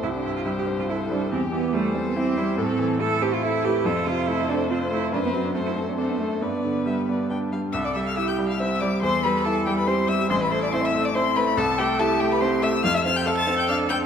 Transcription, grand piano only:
X:1
M:3/4
L:1/8
Q:1/4=141
K:C
V:1 name="Grand piano"
C,, G,, G, C E G, | E,, E, G, C E G, | A,, E, A, C E A, | F,, C, A, C F A, |
^F,, ^F, A, C D A, | G,, D, G, B, D G, | C,, G, E G, C G, | E,, G, E G, C G, |
A,,, A, E A, C A, | C,, A, E A, C A, | F,, C A C D C |]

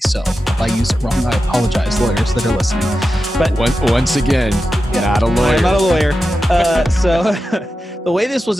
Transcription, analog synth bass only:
X:1
M:4/4
L:1/16
Q:1/4=141
K:Emix
V:1 name="Analog synth bass" clef=bass
z2 F,,, F,,, z F,, z F,,, z2 F,,, F,,, z E,,, z E,,, | z2 F,,, F,,, z E,,, z E,,, z2 F,, F,, z F,,, z F,,, | z2 E,,, E,,, z E,, z E,,, z2 E,,, E,,, z B,,, z B,,, | z2 E,,, E,,, z B,,, z B,,, z2 E,, E,, z E,,, z E,,, |
F,,,2 z12 z2 |]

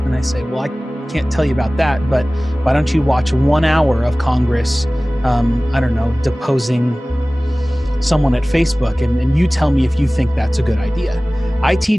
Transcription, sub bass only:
X:1
M:4/4
L:1/8
Q:"Swing 16ths" 1/4=81
K:C#m
V:1 name="Sub bass" clef=bass
C,, z2 C,,4- C,, | C,,4- C,, G,,,2 C,,- | C,, z2 C,,2 G,,,2 G,,, | C,,4- C,, G,,,2 C,, |]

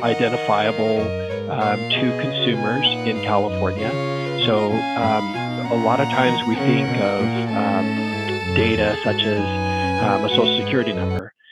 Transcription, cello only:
X:1
M:12/8
L:1/8
Q:3/8=64
K:G#m
V:1 name="Cello" clef=bass
D,3 F,, G,, A,, B,, C, B,, A,, G,, F,, | C,2 B,, A,, G,, B,, A,,2 D, C, B,, A,, | [K:F#dor] A,,2 G,, F,, E,, G,, F,,2 B,, A,, G,, F,, |]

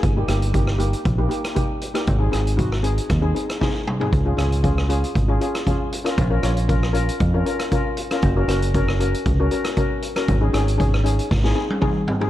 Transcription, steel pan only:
X:1
M:4/4
L:1/16
Q:1/4=117
K:Abmix
V:1 name="Steel pan"
z [B,E=G] [B,EG] z [B,EG] z [B,EG]2 z [B,EG] [B,EG] z [B,EG]2 z [B,EG] | z [CEA] [CEA] z [CEG] z [CEA]2 z [CEA] [CEA] z [CEA]2 z [CEA] | z [DFA] [DFA] z [DFA] z [DFA]2 z [DFA] [DFA] z [DFA]2 z [DFB] | z [DFB] [DFd] z [DFB] z [DFB]2 z [DFB] [DFB] z [DFB]2 z [DFB] |
z [DGB] [DGB] z [DGB] z [DGB]2 z [DGB] [DGB] z [DGB]2 z [DGB] | z [DEA] [DEA] z [DEA] z [DEA]2 z [CEA] [CEA] z [CEA]2 z [CEA] |]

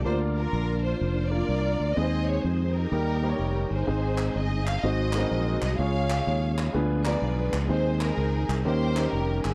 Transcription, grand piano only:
X:1
M:4/4
L:1/8
Q:"Swing" 1/4=126
K:Ab
V:1 name="Grand piano"
[B,=DFB=d]3 z2 [B,DFBd]2 z | [A,CEA_c=c]3 z [G,B,EGB] [G,B,EGcd]2 z | [A,CEAc]3 z [CE_GAc] [_C=CEGAB]2 z | [A,DFAd]3 z [=B,=DFA=B] [B,DFA_b]2 z |
[A,CEAc]3 z [B,DEGB] [B,DEGB]2 z |]
V:2 name="Grand piano" clef=bass
=D,3 z4 z | E,3 z E,3 z | A,,3 z A,,3 z | D,3 z =D,3 z |
E,3 z E,3 z |]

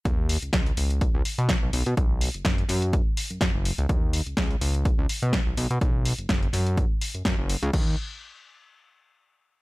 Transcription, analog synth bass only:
X:1
M:4/4
L:1/16
Q:"Swing 16ths" 1/4=125
K:Cblyd
V:1 name="Analog synth bass" clef=bass
E,,3 D,, D,,2 ^C,,3 C,, z =B,,2 =B,,, B,,, B,, | =B,,,3 ^F,,, F,,,2 ^F,,3 z2 G,, G,, G,,,2 D,, | E,,3 D,, D,,2 ^C,,3 C,, z =B,,2 =B,,, B,,, B,, | =B,,,3 ^F,,, F,,,2 ^F,,3 z2 G,, G,, G,,,2 D,, |
E,,2 z12 z2 |]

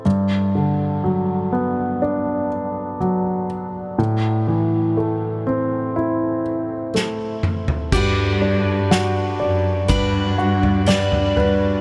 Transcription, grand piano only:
X:1
M:4/4
L:1/8
Q:1/4=61
K:G
V:1 name="Grand piano"
G,, D, F, B, D2 F,2 | A,, E, A, C E2 A,2 | G D F d B F d B |]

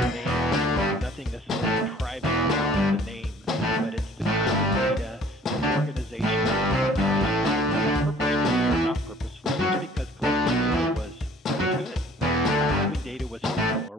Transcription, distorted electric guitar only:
X:1
M:4/4
L:1/16
Q:1/4=121
K:Bdor
V:1 name="Distorted electric guitar" clef=bass
z2 [E,,E,]2 [D,D]2 [=G,,=G,] z6 [A,,A,] z2 | z2 [E,,E,]2 [D,D]2 [=G,,=G,] z6 [A,,A,] z2 | z2 [A,,A,]2 [=G,,=G,]2 [=C,=C] z6 [D,D] z2 | z2 [A,,A,]2 [=G,,=G,]2 [=C,=C] z [G,,G,]2 [A,,A,]2 [D,D]2 [A,,A,] [D,D] |
z2 [D,D]2 [B,,B,]2 [E,E] z6 [F,F] z2 | z2 [D,D]2 [B,,B,]2 [E,E] z6 [F,F] z2 | z2 [E,,E,]2 [D,D]2 [=G,,=G,] z6 [A,,A,] z2 |]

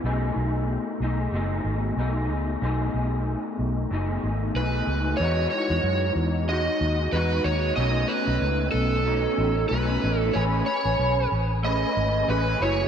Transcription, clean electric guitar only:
X:1
M:4/4
L:1/8
Q:"Swing 16ths" 1/4=93
K:Bmix
V:1 name="Clean electric guitar"
[B,,A,DG]3 [A,DG] [B,,A,DG]2 [B,,A,DG]2 | [B,,A,DG]4 [B,,A,DG]2 [B,,A,DG]2 | [E,G,DF]4 [G,DF]2 [G,DF]2 | [B,,A,CD]4 [B,,A,CD]2 [B,,A,CD]2 |
[A,CGB] [CGB]3 [A,CGB]2 [A,CGB] [F,A,EG] |]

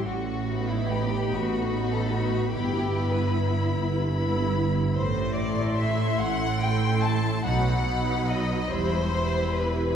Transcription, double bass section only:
X:1
M:6/8
L:1/8
Q:3/8=49
K:Em
V:1 name="Double bass section" clef=bass
A,,,3 A,,,3 | G,,,3 G,,,3 | A,,,3 A,,,3 | B,,,3 E,,,3 |]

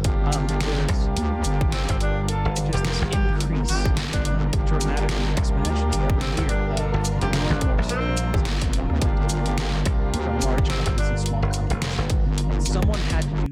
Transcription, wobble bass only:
X:1
M:4/4
L:1/16
Q:"Swing 16ths" 1/4=107
K:Gm
V:1 name="Wobble bass" clef=bass
G,,,6 z2 D,,2 G,,,3 z3 | z6 z G,,,3 G,,,3 G,,,3 | G,,,6 z2 D,,2 G,,,3 z3 | z8 z3 G,,,4 D,, |
G,,,6 z2 D,,2 G,,,3 z3 | z6 z G,,,3 G,,,3 G,,,3 |]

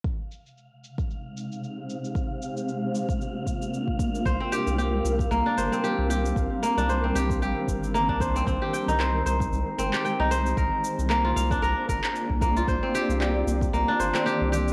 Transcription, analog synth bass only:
X:1
M:4/4
L:1/16
Q:"Swing 16ths" 1/4=114
K:Ablyd
V:1 name="Analog synth bass" clef=bass
z16 | z16 | C,, z2 C,,3 C,,2 C,, z G,,, z2 C,,3 | C,, z2 C,,3 C,,2 B,,, z G,,,3 C,,3 |
C,, z2 C,,3 C,,2 C,, z G,,, z2 C,,3 | C,, z2 C,,3 C,,2 C,, z G,,, z2 C,,3 | C,, z2 C,,3 C,,2 C,, z G,,, z2 C,,3 |]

